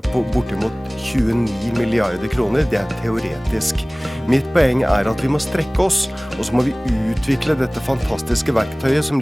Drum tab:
HH |x-x-x-xxx-xxx-x-|x-xxx-x-x-xxx-x-|x-x-x-xxx-xxx-x-|x-xxx-x-x-xxx-x-|
SD |----r-------r---|----r-------r---|----r-------r---|----r-------r---|
BD |o-o-----o-------|o-o-----o-o-----|o-o-----o-------|o-o-----o-o-----|